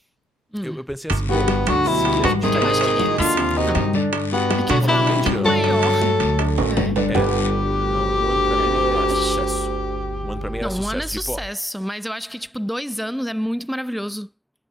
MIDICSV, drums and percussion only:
0, 0, Header, 1, 2, 480
1, 0, Start_track
1, 0, Key_signature, 1, "major"
1, 0, Tempo, 378310
1, 1396, Time_signature, 4, 2, 24, 8
1, 17141, End_track
2, 0, Start_track
2, 0, Title_t, "Drums"
2, 1393, Note_on_c, 9, 65, 88
2, 1398, Note_on_c, 9, 60, 61
2, 1401, Note_on_c, 9, 63, 30
2, 1401, Note_on_c, 9, 74, 71
2, 1520, Note_off_c, 9, 65, 0
2, 1525, Note_off_c, 9, 60, 0
2, 1528, Note_off_c, 9, 63, 0
2, 1528, Note_off_c, 9, 74, 0
2, 1639, Note_on_c, 9, 63, 36
2, 1766, Note_off_c, 9, 63, 0
2, 1876, Note_on_c, 9, 65, 65
2, 1877, Note_on_c, 9, 60, 60
2, 1877, Note_on_c, 9, 63, 84
2, 1878, Note_on_c, 9, 73, 64
2, 2003, Note_off_c, 9, 65, 0
2, 2004, Note_off_c, 9, 60, 0
2, 2004, Note_off_c, 9, 63, 0
2, 2005, Note_off_c, 9, 73, 0
2, 2115, Note_on_c, 9, 63, 93
2, 2117, Note_on_c, 9, 65, 89
2, 2120, Note_on_c, 9, 73, 68
2, 2121, Note_on_c, 9, 60, 29
2, 2242, Note_off_c, 9, 63, 0
2, 2244, Note_off_c, 9, 65, 0
2, 2247, Note_off_c, 9, 73, 0
2, 2248, Note_off_c, 9, 60, 0
2, 2358, Note_on_c, 9, 74, 71
2, 2359, Note_on_c, 9, 63, 29
2, 2360, Note_on_c, 9, 60, 64
2, 2485, Note_off_c, 9, 74, 0
2, 2486, Note_off_c, 9, 63, 0
2, 2487, Note_off_c, 9, 60, 0
2, 2598, Note_on_c, 9, 60, 31
2, 2602, Note_on_c, 9, 65, 71
2, 2604, Note_on_c, 9, 63, 32
2, 2724, Note_off_c, 9, 60, 0
2, 2729, Note_off_c, 9, 65, 0
2, 2730, Note_off_c, 9, 63, 0
2, 2838, Note_on_c, 9, 65, 94
2, 2838, Note_on_c, 9, 66, 75
2, 2838, Note_on_c, 9, 73, 71
2, 2840, Note_on_c, 9, 60, 62
2, 2840, Note_on_c, 9, 61, 81
2, 2843, Note_on_c, 9, 63, 89
2, 2965, Note_off_c, 9, 65, 0
2, 2965, Note_off_c, 9, 66, 0
2, 2965, Note_off_c, 9, 73, 0
2, 2967, Note_off_c, 9, 60, 0
2, 2967, Note_off_c, 9, 61, 0
2, 2970, Note_off_c, 9, 63, 0
2, 3080, Note_on_c, 9, 60, 30
2, 3081, Note_on_c, 9, 73, 80
2, 3082, Note_on_c, 9, 63, 85
2, 3206, Note_off_c, 9, 60, 0
2, 3208, Note_off_c, 9, 73, 0
2, 3209, Note_off_c, 9, 63, 0
2, 3318, Note_on_c, 9, 74, 77
2, 3321, Note_on_c, 9, 65, 57
2, 3323, Note_on_c, 9, 60, 70
2, 3324, Note_on_c, 9, 63, 33
2, 3445, Note_off_c, 9, 74, 0
2, 3448, Note_off_c, 9, 65, 0
2, 3450, Note_off_c, 9, 60, 0
2, 3451, Note_off_c, 9, 63, 0
2, 3564, Note_on_c, 9, 65, 77
2, 3565, Note_on_c, 9, 63, 35
2, 3691, Note_off_c, 9, 63, 0
2, 3691, Note_off_c, 9, 65, 0
2, 3797, Note_on_c, 9, 73, 58
2, 3799, Note_on_c, 9, 63, 97
2, 3800, Note_on_c, 9, 60, 59
2, 3924, Note_off_c, 9, 73, 0
2, 3926, Note_off_c, 9, 63, 0
2, 3927, Note_off_c, 9, 60, 0
2, 4036, Note_on_c, 9, 73, 76
2, 4039, Note_on_c, 9, 60, 33
2, 4040, Note_on_c, 9, 65, 63
2, 4163, Note_off_c, 9, 73, 0
2, 4166, Note_off_c, 9, 60, 0
2, 4167, Note_off_c, 9, 65, 0
2, 4278, Note_on_c, 9, 74, 71
2, 4280, Note_on_c, 9, 60, 58
2, 4280, Note_on_c, 9, 63, 28
2, 4281, Note_on_c, 9, 65, 89
2, 4405, Note_off_c, 9, 74, 0
2, 4407, Note_off_c, 9, 60, 0
2, 4407, Note_off_c, 9, 63, 0
2, 4407, Note_off_c, 9, 65, 0
2, 4517, Note_on_c, 9, 63, 34
2, 4644, Note_off_c, 9, 63, 0
2, 4755, Note_on_c, 9, 63, 81
2, 4757, Note_on_c, 9, 60, 65
2, 4757, Note_on_c, 9, 61, 85
2, 4761, Note_on_c, 9, 65, 71
2, 4761, Note_on_c, 9, 73, 65
2, 4882, Note_off_c, 9, 63, 0
2, 4884, Note_off_c, 9, 60, 0
2, 4884, Note_off_c, 9, 61, 0
2, 4887, Note_off_c, 9, 73, 0
2, 4888, Note_off_c, 9, 65, 0
2, 4991, Note_on_c, 9, 63, 81
2, 4995, Note_on_c, 9, 60, 32
2, 5000, Note_on_c, 9, 73, 73
2, 5118, Note_off_c, 9, 63, 0
2, 5121, Note_off_c, 9, 60, 0
2, 5127, Note_off_c, 9, 73, 0
2, 5235, Note_on_c, 9, 63, 31
2, 5236, Note_on_c, 9, 65, 88
2, 5237, Note_on_c, 9, 60, 65
2, 5241, Note_on_c, 9, 74, 75
2, 5362, Note_off_c, 9, 63, 0
2, 5362, Note_off_c, 9, 65, 0
2, 5364, Note_off_c, 9, 60, 0
2, 5368, Note_off_c, 9, 74, 0
2, 5478, Note_on_c, 9, 63, 34
2, 5604, Note_off_c, 9, 63, 0
2, 5715, Note_on_c, 9, 63, 99
2, 5717, Note_on_c, 9, 60, 59
2, 5717, Note_on_c, 9, 65, 74
2, 5722, Note_on_c, 9, 73, 64
2, 5842, Note_off_c, 9, 63, 0
2, 5844, Note_off_c, 9, 60, 0
2, 5844, Note_off_c, 9, 65, 0
2, 5849, Note_off_c, 9, 73, 0
2, 5955, Note_on_c, 9, 63, 92
2, 5957, Note_on_c, 9, 73, 69
2, 5961, Note_on_c, 9, 65, 86
2, 6081, Note_off_c, 9, 63, 0
2, 6084, Note_off_c, 9, 73, 0
2, 6087, Note_off_c, 9, 65, 0
2, 6193, Note_on_c, 9, 74, 69
2, 6196, Note_on_c, 9, 63, 29
2, 6200, Note_on_c, 9, 60, 58
2, 6320, Note_off_c, 9, 74, 0
2, 6323, Note_off_c, 9, 63, 0
2, 6327, Note_off_c, 9, 60, 0
2, 6435, Note_on_c, 9, 65, 70
2, 6436, Note_on_c, 9, 63, 36
2, 6438, Note_on_c, 9, 60, 36
2, 6562, Note_off_c, 9, 65, 0
2, 6563, Note_off_c, 9, 63, 0
2, 6565, Note_off_c, 9, 60, 0
2, 6672, Note_on_c, 9, 63, 80
2, 6677, Note_on_c, 9, 65, 98
2, 6677, Note_on_c, 9, 66, 69
2, 6678, Note_on_c, 9, 73, 66
2, 6680, Note_on_c, 9, 60, 70
2, 6680, Note_on_c, 9, 61, 83
2, 6799, Note_off_c, 9, 63, 0
2, 6804, Note_off_c, 9, 65, 0
2, 6804, Note_off_c, 9, 66, 0
2, 6805, Note_off_c, 9, 73, 0
2, 6807, Note_off_c, 9, 60, 0
2, 6807, Note_off_c, 9, 61, 0
2, 6907, Note_on_c, 9, 63, 84
2, 6915, Note_on_c, 9, 73, 83
2, 6916, Note_on_c, 9, 60, 32
2, 7034, Note_off_c, 9, 63, 0
2, 7042, Note_off_c, 9, 73, 0
2, 7043, Note_off_c, 9, 60, 0
2, 7148, Note_on_c, 9, 63, 34
2, 7152, Note_on_c, 9, 74, 74
2, 7153, Note_on_c, 9, 60, 68
2, 7154, Note_on_c, 9, 65, 65
2, 7275, Note_off_c, 9, 63, 0
2, 7279, Note_off_c, 9, 74, 0
2, 7280, Note_off_c, 9, 60, 0
2, 7281, Note_off_c, 9, 65, 0
2, 7394, Note_on_c, 9, 65, 96
2, 7521, Note_off_c, 9, 65, 0
2, 7631, Note_on_c, 9, 63, 85
2, 7632, Note_on_c, 9, 60, 58
2, 7632, Note_on_c, 9, 73, 71
2, 7757, Note_off_c, 9, 63, 0
2, 7759, Note_off_c, 9, 60, 0
2, 7759, Note_off_c, 9, 73, 0
2, 7867, Note_on_c, 9, 65, 69
2, 7870, Note_on_c, 9, 60, 32
2, 7874, Note_on_c, 9, 73, 70
2, 7994, Note_off_c, 9, 65, 0
2, 7996, Note_off_c, 9, 60, 0
2, 8000, Note_off_c, 9, 73, 0
2, 8106, Note_on_c, 9, 65, 78
2, 8111, Note_on_c, 9, 60, 66
2, 8112, Note_on_c, 9, 63, 30
2, 8115, Note_on_c, 9, 74, 76
2, 8233, Note_off_c, 9, 65, 0
2, 8238, Note_off_c, 9, 60, 0
2, 8239, Note_off_c, 9, 63, 0
2, 8242, Note_off_c, 9, 74, 0
2, 8347, Note_on_c, 9, 65, 94
2, 8351, Note_on_c, 9, 63, 35
2, 8474, Note_off_c, 9, 65, 0
2, 8478, Note_off_c, 9, 63, 0
2, 8586, Note_on_c, 9, 66, 78
2, 8589, Note_on_c, 9, 60, 66
2, 8589, Note_on_c, 9, 61, 86
2, 8592, Note_on_c, 9, 73, 68
2, 8595, Note_on_c, 9, 63, 82
2, 8713, Note_off_c, 9, 66, 0
2, 8716, Note_off_c, 9, 60, 0
2, 8716, Note_off_c, 9, 61, 0
2, 8718, Note_off_c, 9, 73, 0
2, 8722, Note_off_c, 9, 63, 0
2, 8828, Note_on_c, 9, 60, 31
2, 8829, Note_on_c, 9, 66, 86
2, 8831, Note_on_c, 9, 73, 84
2, 8837, Note_on_c, 9, 63, 83
2, 8955, Note_off_c, 9, 60, 0
2, 8956, Note_off_c, 9, 66, 0
2, 8958, Note_off_c, 9, 73, 0
2, 8964, Note_off_c, 9, 63, 0
2, 9068, Note_on_c, 9, 61, 96
2, 9068, Note_on_c, 9, 66, 85
2, 9069, Note_on_c, 9, 74, 98
2, 9078, Note_on_c, 9, 64, 97
2, 9194, Note_off_c, 9, 66, 0
2, 9195, Note_off_c, 9, 61, 0
2, 9196, Note_off_c, 9, 74, 0
2, 9205, Note_off_c, 9, 64, 0
2, 17141, End_track
0, 0, End_of_file